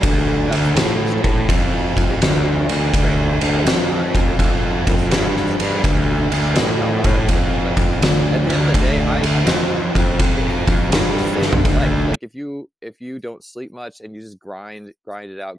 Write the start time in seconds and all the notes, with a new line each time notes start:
0.03 D2, kick, ride
0.50 D2, ride
0.75 A2, snare, ride
1.24 A2, kick, ride
1.49 F2, kick, ride
1.96 F2, kick, ride
2.22 D2, snare, ride
2.69 D2, ride
2.93 D2, kick, ride
3.41 D2, ride
3.65 F2, snare, ride
4.15 F2, kick, ride
4.39 F2, kick, ride
4.87 F2, kick, ride
5.11 G2, snare, ride
5.37 snare
5.60 G2, ride
5.84 D2, kick, ride
6.32 D2, ride
6.56 A2, snare, ride
7.04 A2, kick, ride
7.29 F2, kick, ride
7.77 F2, kick, ride
8.01 D2, snare, ride
8.49 D2, ride
8.74 D2, kick, ride
9.22 D2, ride
9.46 F2, snare, ride
9.95 F2, kick, ride
10.19 F2, kick, ride
10.67 F2, kick, ride
10.90 G2, snare, ride
11.17 snare
11.38 G2, snare
11.53 floor tom
11.65 D2, kick, ride
12.12 D2